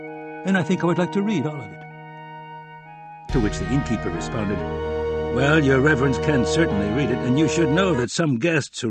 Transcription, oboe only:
0.00 2.93 F#5 soft
3.31 4.16 D#4 medium
4.15 4.61 F4 medium
4.59 5.43 F#4 medium
5.41 5.87 D#4 medium
5.85 6.71 F#4 medium
6.70 7.11 F4 medium
7.11 7.91 F#4 medium
7.93 8.04 G#4 medium

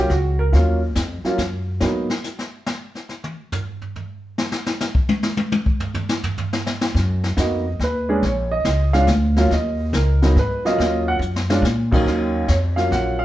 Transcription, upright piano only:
0.00 0.10 G4 medium
0.12 0.39 F#4 medium
0.39 0.48 A#4 medium
0.52 0.79 F#3 medium
0.52 0.79 A#3 medium
0.52 0.79 C#4 medium
0.52 0.79 F4 medium
1.25 1.37 F#3 medium
1.25 1.38 A#3 medium
1.25 1.38 C#4 medium
1.25 1.38 F4 medium
1.81 2.07 F#3 medium
1.81 2.07 A#3 medium
1.81 2.07 B3 medium
1.81 2.08 D#4 medium
7.37 7.63 A#3 medium
7.37 7.63 B3 soft
7.37 7.63 D#4 soft
7.37 7.63 F#4 medium
7.37 7.78 D#5 medium
7.84 8.21 B4 medium
8.09 8.21 G#3 medium
8.09 8.21 C#4 medium
8.09 8.21 D4 medium
8.09 8.22 G#4 medium
8.25 8.52 C#5 medium
8.51 8.91 D#5 loud
8.93 9.06 G#3 medium
8.93 9.06 C#4 medium
8.93 9.07 D4 medium
8.93 9.06 F4 medium
8.93 9.07 F5 loud
9.37 9.49 F#3 medium
9.37 9.49 A#3 medium
9.37 9.49 C#4 medium
9.37 9.50 F4 medium
9.52 9.91 D#5 medium
9.95 10.33 A#4 medium
10.22 10.34 F#3 medium
10.22 10.35 A#3 medium
10.22 10.35 B3 medium
10.22 10.35 D#4 medium
10.39 10.65 B4 medium
10.65 11.18 F#3 medium
10.65 11.18 A#3 medium
10.65 11.19 C#4 medium
10.65 11.19 F4 medium
10.65 11.05 D#5 loud
11.08 11.16 F#5 loud
11.50 11.62 G#3 medium
11.50 11.62 C#4 medium
11.50 11.63 D4 medium
11.50 11.62 F4 medium
11.92 12.45 D#2 medium
11.92 12.46 F#3 medium
11.92 12.46 A#3 medium
11.92 12.46 C#4 medium
11.92 12.46 D#4 loud
12.48 12.54 C#5 medium
12.76 13.25 F#3 medium
12.76 13.25 A#3 medium
12.76 13.25 C#4 medium
12.76 13.25 F4 medium
12.76 12.90 F5 medium
12.92 13.18 F#5 medium
13.19 13.25 F5 loud

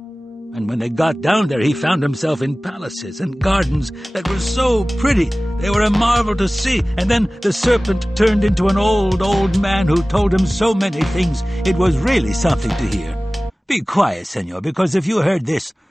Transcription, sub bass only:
3.41 3.82 A#1 loud
4.26 5.51 A#1 loud
5.53 5.93 G#1 loud
5.95 6.78 G#1 loud
6.79 7.20 A#1 loud
7.63 8.89 A#1 loud
8.90 9.31 G#1 medium
9.33 9.95 A#1 loud
9.96 10.16 G#1 loud
10.17 10.58 A#1 loud
11.02 12.27 A#1 loud
12.29 12.69 G#1 loud
12.71 13.51 G#1 medium

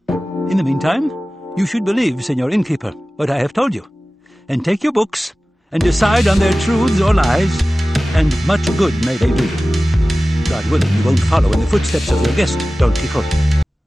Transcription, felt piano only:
0.08 5.77 F3 medium
0.08 5.77 C4 medium
0.08 5.78 D4 medium
0.08 5.78 A4 medium
5.81 5.93 F3 medium
5.81 5.93 A#3 medium
5.81 5.94 D#4 medium
5.81 5.94 G4 medium
6.36 8.63 F3 medium
6.36 8.63 A#3 medium
6.36 8.64 D#4 medium
6.36 8.64 G4 loud
8.67 8.79 F3 medium
8.67 8.79 A#3 medium
8.67 8.79 D#4 medium
8.67 8.80 G4 medium
9.21 11.48 F3 medium
9.21 11.49 A#3 medium
9.21 11.49 D#4 medium
9.21 11.50 G4 medium
11.53 11.65 F3 medium
11.53 11.65 C4 medium
11.53 11.65 D4 medium
11.53 11.66 A4 medium
12.07 13.63 F3 loud
12.07 13.63 C4 medium
12.07 13.63 D4 medium
12.07 13.63 A4 loud

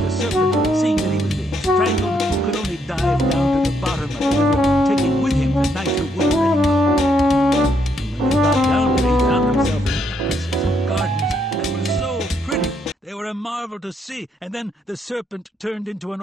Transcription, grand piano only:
0.00 0.28 F#3 medium
0.00 0.28 A3 medium
0.00 0.28 C#4 medium
0.00 0.28 D4 medium
0.00 0.28 E4 medium
0.52 0.63 G3 medium
0.52 0.63 A3 medium
0.52 0.63 C4 medium
0.52 0.63 D#4 medium
0.52 0.63 A4 medium
0.97 1.17 G3 medium
0.97 1.17 A3 medium
0.97 1.17 C4 medium
0.97 1.17 D#4 medium
0.97 1.17 G4 medium
1.86 1.96 G3 medium
1.86 1.97 A3 medium
1.86 1.96 A#3 medium
1.86 1.97 D4 medium
1.86 1.97 E4 medium
2.30 2.50 G3 medium
2.30 2.50 A3 medium
2.30 2.51 A#3 medium
2.30 2.51 D4 medium
2.30 2.51 F4 medium
3.19 3.30 G#3 medium
3.19 3.30 B3 medium
3.19 3.30 C#4 medium
3.19 3.30 D#4 medium
3.19 3.30 F4 medium
4.30 4.64 G#3 medium
4.30 4.64 B3 soft
4.30 4.64 C#4 soft
4.30 4.64 D#4 soft
4.30 4.65 F4 medium
4.97 5.17 F#3 medium
4.97 5.17 A3 medium
4.97 5.17 C#4 medium
4.97 5.17 E4 medium
4.97 5.17 F#4 medium
5.85 5.96 F#3 medium
5.85 5.97 A#3 medium
5.85 5.97 C#4 medium
5.85 5.97 E4 medium
5.85 5.97 F#4 medium
6.19 6.30 F#3 medium
6.19 6.30 A#3 medium
6.19 6.30 C#4 medium
6.19 6.30 E4 medium
6.19 6.30 F#4 medium
6.86 6.96 F#3 medium
6.86 6.97 A#3 medium
6.86 6.97 C#4 medium
6.86 6.97 E4 medium
6.86 6.97 F#4 medium
7.52 7.63 A3 medium
7.52 7.63 B3 medium
7.52 7.64 C#4 medium
7.52 7.64 D4 medium
7.52 7.64 F#4 medium
8.19 8.30 A3 medium
8.19 8.30 B3 medium
8.19 8.30 C#4 medium
8.19 8.30 D4 medium
8.19 8.31 F#4 medium
8.85 8.96 G3 medium
8.85 8.96 B3 medium
8.85 8.97 D4 medium
8.85 8.97 E4 medium
8.85 8.97 F#4 medium
9.19 9.62 A3 medium
9.19 9.62 B3 medium
9.19 9.62 C#4 medium
9.19 9.62 E4 medium
9.19 9.62 G4 medium
10.19 10.30 F#3 medium
10.19 10.30 B3 medium
10.19 10.30 C#4 medium
10.19 10.30 E4 medium
10.52 10.95 F#3 medium
10.52 10.95 B3 medium
10.52 10.95 C#4 medium
10.52 10.95 E4 medium
10.67 10.87 C#5 medium
10.89 10.99 E5 medium
11.01 11.20 G#5 medium
11.22 11.32 F#5 medium
11.33 11.83 G5 medium
11.51 11.94 F3 medium
11.51 11.95 G3 soft
11.51 11.95 C#4 soft
11.51 11.95 E4 medium
11.88 12.18 E5 medium
12.51 12.62 F3 medium
12.51 12.62 A3 medium
12.51 12.62 C4 medium
12.51 12.63 E4 medium

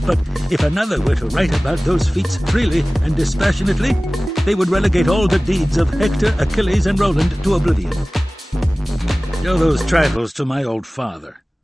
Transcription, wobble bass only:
0.00 0.24 F#1 medium
0.26 0.47 F#1 medium
0.97 1.29 G1 medium
1.30 1.42 F#1 medium
1.44 1.65 A1 medium
1.68 1.89 F#1 medium
1.91 2.13 F#1 medium
2.15 2.36 F#2 medium
2.38 2.70 F#1 medium
2.72 2.94 F#1 loud
2.96 3.31 F#1 medium
3.33 3.65 F#1 loud
3.66 4.02 F#1 loud
4.04 4.25 F#1 medium
4.75 5.07 G1 loud
5.08 5.20 F#1 loud
5.22 5.43 A1 loud
5.45 5.67 F#1 medium
5.69 6.01 F#1 loud
6.03 6.38 G1 medium
6.40 6.61 E1 medium
6.63 6.72 A1 loud
6.74 7.09 F#1 medium
7.11 7.43 F#1 medium
7.44 7.79 F#1 loud
7.82 8.03 F#1 medium
8.52 8.85 G1 loud
8.86 8.98 F#1 medium
9.00 9.21 A1 medium
9.23 9.45 F#1 medium
9.47 9.68 G1 loud
9.71 10.16 A1 loud

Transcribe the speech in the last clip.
But if another were to write about those feats freely and dispassionately, they would relegate all the deeds of Hector, Achilles, and Roland to oblivion. Tell those trifles to my old father,